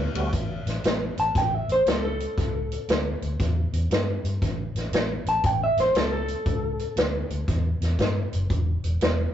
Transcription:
0.15 D2 G3 A3 B3 C#4 F#4, ride
0.32 A1, kick, closed hi-hat
0.66 A1, snare, closed hi-hat
0.84 A1, snare, closed hi-hat
1.17 A1 A5, closed hi-hat
1.35 A1 G5, kick, snare, closed hi-hat
1.55 E5
1.68 A1 C5, closed hi-hat
1.86 C#2 A4, snare, closed hi-hat
2.05 A4
2.20 closed hi-hat
2.38 C#2, kick, snare, closed hi-hat
2.72 closed hi-hat
2.88 D2, snare, closed hi-hat
3.22 D2, closed hi-hat
3.39 E2, kick, snare, closed hi-hat
3.72 E2, closed hi-hat
3.90 G2, snare, closed hi-hat
4.24 G2, closed hi-hat
4.42 A1, kick, snare, closed hi-hat
4.75 A1, snare, closed hi-hat
4.92 A1, snare, closed hi-hat
5.25 A1 A5, closed hi-hat
5.44 A1 G5, kick, closed hi-hat
5.64 E5
5.77 A1 C5, snare, closed hi-hat
5.94 C#2 A4, snare, closed hi-hat
6.13 A4
6.28 closed hi-hat
6.46 C#2, kick, closed hi-hat
6.79 closed hi-hat
6.96 D2, snare, closed hi-hat
7.30 D2, closed hi-hat
7.48 E2, kick, snare, closed hi-hat
7.80 E2, snare, closed hi-hat
7.99 G2, kick, snare, closed hi-hat
8.33 F#1, closed hi-hat
8.50 E1, kick, closed hi-hat
8.84 E1, closed hi-hat
9.01 E1, snare, closed hi-hat

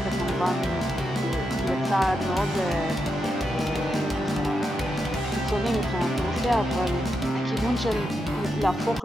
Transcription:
Already playing: C2 C3 G3 C4 E4 G4 E5
0.11 C2, snare
0.20 kick
0.28 C2 D4 D5, kick, ride
0.45 C3 G3 C4 E4 G4, snare
0.62 E2 C3 G3 C4 E4 G4 E5, kick, ride
0.81 C2, snare
0.90 kick
0.97 C2 C3 G3 C4 E4 F#4 G4 F#5, kick, ride
1.16 C2 E4 E5, snare
1.33 C2, kick, ride
1.51 C2, snare
1.59 kick
1.67 C3, kick, ride
1.84 C3 G3 C4 E4 G4, snare
2.01 F#1 C3 G3 C4 E4 G4, kick, snare
2.20 D4 D5, snare
2.35 G1 G2 D3 G3 B3 D4 G4, kick, splash, crash
2.54 G1, snare
2.71 G1 E4 E5, kick, ride
2.89 G1, snare
2.97 kick
3.06 G1 D4 D5, kick, ride
3.23 G2 D3 G3 B3 C4 D4 G4 C5, snare
3.39 B1 G2 D3 G3 B3 D4 G4 B4, kick, ride
3.59 G1, snare
3.67 kick
3.75 G1 G2 D3 G3 B3 D4 G4 B4, kick, ride
3.93 G1 G3 G4, snare
4.10 G1, kick, ride
4.27 G1, snare
4.36 kick
4.45 G2, kick, ride
4.61 G2 D3 G3 B3 D4 G4, snare
4.78 G1 G2 D3 G3 B3 D4 G4 B4, kick, ride
4.87 B3 B4
4.98 snare
5.05 kick
5.13 C2 C3 G3 C4 E4 G4 E5, kick, crash
5.24 F#5
5.32 C2 G4 G5, snare
5.48 C2, kick, ride
5.65 C2 F#4 F#5, snare
5.74 kick
5.83 C2 E4 E5, kick, ride
5.99 C3 G3 C4 D4 E4 G4 D5, snare
6.16 E2 C3 G3 C4 E4 G4, kick, ride
6.33 C2 C4 C5, snare
6.44 kick
6.50 C2 C3 G3 C4 E4 G4, kick, ride
6.71 C2, snare
6.87 C2, kick, ride
7.04 C2, snare
7.13 kick
7.22 C3, kick, snare
7.37 C3 G3 C4 E4 G4
7.55 C2 C3 G3 C4 E4 G4, kick, snare
7.75 snare
7.91 G1 G2 D3 E3 G3 E4, kick, open hi-hat
8.09 G2 D3, snare
8.26 G1 G2 D3 G3, kick, open hi-hat
8.44 G1 G2 D3 D4 D5, snare
8.61 G1 G2 D3, kick, open hi-hat
8.79 G2 D3 G3, snare
8.96 G1 G2 G3 G4, kick, open hi-hat

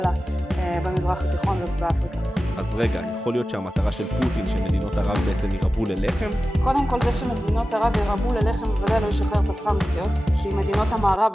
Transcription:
Already playing: F5
0.04 D2 D3 D4 C5, kick, closed hi-hat
0.16 closed hi-hat
0.27 D2, closed hi-hat
0.39 closed hi-hat
0.50 D2, kick, snare, closed hi-hat
0.62 closed hi-hat
0.74 D2, closed hi-hat
0.85 closed hi-hat
0.97 D2, kick, closed hi-hat
1.09 closed hi-hat
1.20 D2, closed hi-hat
1.32 closed hi-hat
1.43 A2, kick, snare, closed hi-hat
1.55 closed hi-hat
1.67 G1, closed hi-hat
1.78 closed hi-hat
1.90 A1 A3 A4 C#5 E5, kick, closed hi-hat
2.01 closed hi-hat
2.13 A1, closed hi-hat
2.25 closed hi-hat
2.37 A1, kick, snare, closed hi-hat
2.48 closed hi-hat
2.60 A1, closed hi-hat
2.72 closed hi-hat
2.83 kick, snare
3.76 A1 A3 A4 C5 E5, kick, closed hi-hat, crash
3.88 closed hi-hat
3.99 closed hi-hat
4.11 A1, closed hi-hat
4.23 A1, kick, snare, clap, closed hi-hat
4.35 closed hi-hat
4.46 A1, closed hi-hat
4.58 closed hi-hat
4.69 A1, kick, closed hi-hat
4.81 closed hi-hat
4.92 A1, closed hi-hat
5.04 closed hi-hat
5.16 A1, kick, snare, clap, closed hi-hat
5.28 closed hi-hat
5.39 F1, closed hi-hat
5.51 closed hi-hat
5.62 E1 E3 E4 G4 B4, kick, closed hi-hat
5.74 closed hi-hat
5.86 closed hi-hat
5.97 E1, closed hi-hat
6.09 E1, kick, snare, clap, closed hi-hat
6.20 closed hi-hat
6.32 E1, closed hi-hat
6.43 closed hi-hat
6.55 E1, kick, closed hi-hat
6.67 closed hi-hat
6.78 E1, closed hi-hat
6.90 closed hi-hat
7.02 E1, kick, snare, clap, closed hi-hat
7.14 closed hi-hat
7.25 F1, closed hi-hat
7.37 closed hi-hat
7.48 G1 G3 D4 A4, kick, closed hi-hat
7.60 closed hi-hat
7.71 closed hi-hat
7.83 G1, closed hi-hat
7.95 G1, kick, snare, clap, closed hi-hat
8.06 closed hi-hat
8.18 G1, closed hi-hat
8.29 closed hi-hat
8.41 G1, kick, closed hi-hat
8.53 closed hi-hat
8.65 G1, closed hi-hat
8.76 closed hi-hat
8.88 G1, kick, snare, clap, closed hi-hat
9.00 closed hi-hat
9.11 C2, closed hi-hat
9.23 closed hi-hat
9.34 D2 D3 F5, kick, closed hi-hat
9.46 closed hi-hat
9.58 closed hi-hat
9.69 D2, closed hi-hat
9.81 D2, kick, snare, clap, closed hi-hat
9.93 closed hi-hat
10.04 D2, closed hi-hat
10.16 closed hi-hat
10.27 D2, kick, closed hi-hat
10.39 closed hi-hat
10.51 D2, closed hi-hat
10.62 closed hi-hat
10.74 D2, kick, snare, clap, closed hi-hat
10.86 closed hi-hat
10.97 G1, open hi-hat
11.09 closed hi-hat

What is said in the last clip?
לה במזרח התיכון ובאפריקה. אז רגע, יכול להיות שהמטרה של פוטין שמדינות ערב בעצם ירעבו ללחם? קודם כל זה שמדינות ערב ירעבו ללחם בוודאי לא ישחרר את הסנקציות, כי מדינות המערב